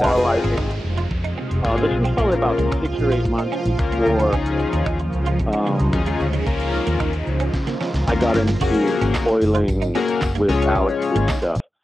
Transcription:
0.04 F1 C3 F3 G#3 C4 F4 G#4, kick, crash, downlifter
0.17 closed hi-hat
0.30 muted clean electric guitar stroke
0.44 G#1 C4, closed hi-hat
0.57 D#4, finger snap, kick
0.71 muted clean electric guitar stroke, closed hi-hat
0.84 F1
0.98 F4, closed hi-hat
1.11 F2, muted clean electric guitar stroke, kick
1.24 D#4, closed hi-hat
1.38 C4
1.51 F1, closed hi-hat
1.64 G#1 G#3 C4 F4 G#4, finger snap, kick
1.78 A#3, closed hi-hat
1.91 B1, muted clean electric guitar stroke
2.04 C4, closed hi-hat
2.18 A#1 C#3 A#3 C#4 F4 A#4, kick, shaker
2.32 closed hi-hat, shaker
2.45 muted clean electric guitar stroke, shaker
2.58 C#2 G#3, closed hi-hat, shaker
2.72 C#2 C#4, finger snap, kick, shaker
2.85 muted clean electric guitar stroke, closed hi-hat, shaker
2.99 A#1, shaker
3.12 F4, closed hi-hat, shaker
3.25 A#2, muted clean electric guitar stroke, kick, shaker
3.38 D#4, closed hi-hat, shaker
3.52 C#4, shaker
3.66 A#1, closed hi-hat, shaker
3.79 C#2 A#3 C#4 F4 A#4, finger snap, kick, shaker
3.92 A#3, closed hi-hat, shaker
4.06 D2, muted clean electric guitar stroke, shaker
4.19 C#4, closed hi-hat, shaker
4.32 C#2 G#3 C#4 D#4 F4 G#4, kick, noise sweep, shaker
4.46 closed hi-hat, shaker
4.59 muted clean electric guitar stroke, shaker
4.73 D#2 C#4, closed hi-hat, shaker
4.86 D#4, finger snap, kick, shaker
4.99 muted clean electric guitar stroke, closed hi-hat, shaker
5.13 C#2, shaker
5.26 F4, closed hi-hat, shaker
5.40 C#3, muted clean electric guitar stroke, kick, shaker
5.53 C#4, closed hi-hat, shaker
5.67 A#3, shaker
5.80 C#2, closed hi-hat, shaker
5.93 D#2 C#4 D#4 F4 G#4, finger snap, kick, shaker
6.06 G#3, closed hi-hat, shaker
6.20 D2, muted clean electric guitar stroke, shaker
6.33 G#3, closed hi-hat, shaker
6.46 C#2 F3 A#3 C#4 F4 A#4, kick, shaker
6.60 closed hi-hat, shaker
6.73 muted clean electric guitar stroke, shaker
6.87 D#2 A#3, closed hi-hat, shaker
7.00 D#2 D#4, finger snap, kick, shaker
7.13 muted clean electric guitar stroke, closed hi-hat, shaker
7.27 C#2, shaker
7.40 C#4, finger snap, closed hi-hat, shaker
7.54 C#3, muted clean electric guitar stroke, kick, snare, shaker
7.67 A#3, snare, closed hi-hat, shaker
7.81 C#4, snare, shaker
7.94 C#2, snare, closed hi-hat, shaker
8.08 D#2 A#3 C#4 F4 A#4, kick, snare, shaker
8.21 G#3, snare, closed hi-hat, shaker
8.34 G1, muted clean electric guitar stroke, snare, shaker
8.48 A#3, snare, closed hi-hat, shaker
8.61 F#1 A#3 C#4 F#4 G#4 A#4, kick, crash, tambourine, shaker
8.74 closed hi-hat, shaker
8.88 muted clean electric guitar stroke, open hi-hat, tambourine, shaker
9.01 G#1 C#4, closed hi-hat, tambourine, shaker
9.14 D#4, kick, snare, clap, tambourine, shaker
9.28 muted clean electric guitar stroke, closed hi-hat, shaker
9.41 F#1, open hi-hat, tambourine, shaker
9.55 F4, closed hi-hat, shaker
9.68 G#1, muted clean electric guitar stroke, kick, tambourine, shaker
9.82 D#4, closed hi-hat, tambourine, shaker
9.95 A#3 C#4 F#4 G#4 A#4, open hi-hat, shaker
10.08 closed hi-hat, tambourine, shaker
10.21 F#1, kick, snare, clap, tambourine, shaker
10.35 A#3, closed hi-hat, shaker
10.48 C#2 G#3 C#4 F4 G#4 C#5, muted clean electric guitar stroke, open hi-hat, tambourine, shaker
10.62 C#4, closed hi-hat, tambourine, shaker
10.75 C#4, kick, tambourine, shaker
10.89 closed hi-hat, shaker
11.02 muted clean electric guitar stroke, open hi-hat, tambourine, shaker
11.15 G#1 A#3, closed hi-hat, tambourine, shaker
11.28 D#4, kick, snare, clap, tambourine, shaker
11.42 muted clean electric guitar stroke, closed hi-hat, shaker
11.55 A#1, open hi-hat, tambourine, shaker

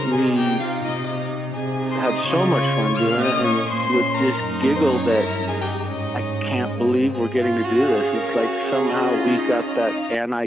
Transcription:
Already playing: D#4 A#4 A#5
0.12 C3 D#4 G#4 G#5
0.36 D#4 G4 G5
0.60 F4 F5
0.84 C3 D#4 D#5
1.10 D#4
1.55 C3 G#4 G#5
1.80 D#4
1.91 C5 C6
2.02 D#5 D#6
2.26 C#3 F4 C#5 C#6
2.50 F4
2.96 A#2 F5 F6
3.21 C#4 D#5 D#6
3.44 C#5 C#6
3.68 A#2 C5 C6
3.91 C#4
4.15 A#4 A#5
4.39 F#2 D#4
4.62 A#3 A#4
4.74 C4 C5
4.86 C#4 C#5
5.11 G2 E4 A#4 A#5
5.48 D#4 G#4 G#5
5.61 G4 G5
5.87 G#2 C#4 D#4 D#5
6.65 G#3
6.78 A#3
6.89 C4
7.15 G#4
7.40 C#4 F4 F5 C#6
7.64 F#4
7.89 G#4
8.14 A#4
8.39 F#4
8.64 G#4
8.88 F#4 D#5 A#5
9.13 F4
9.38 D#4
9.61 C#4 D#5 A#5
9.86 D#4
9.98 F5
10.10 F4

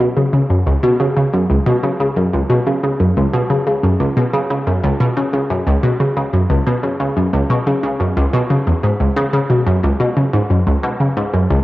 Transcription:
0.17 C#3
0.33 C#3
0.50 F#2
0.67 C#2
0.83 B2
1.00 C#3
1.17 C#3
1.33 F#2
1.50 C#2
1.67 B2
1.83 C#3
2.00 C#3
2.17 F#2
2.33 C#2
2.50 B2
2.67 C#3
2.83 C#3
3.00 F#2
3.17 C#2
3.33 B2
3.50 C#3
3.67 C#3
3.83 F#2
4.00 C#2
4.17 B2
4.33 C#3
4.50 C#3
4.67 F#2
4.83 C#2
5.00 B2
5.17 C#3
5.33 C#3
5.50 F#2
5.67 C#2
5.83 B2
6.00 C#3
6.17 C#3
6.33 F#2
6.50 C#2
6.67 B2
6.83 C#3
7.00 C#3
7.17 F#2
7.33 C#2
7.50 B2
7.67 C#3
7.83 C#3
8.00 F#2
8.17 C#2
8.33 B2
8.50 C#3
8.67 E2
8.83 G#2
9.00 C#2
9.16 C#3
9.33 C#3
9.50 B2
9.67 F#2
9.83 C#2
10.00 B2
10.17 C#3
10.33 G#2
10.50 F#2
10.67 C#2
10.84 B2
11.00 C#3
11.17 G#2
11.34 F#2
11.50 C#2

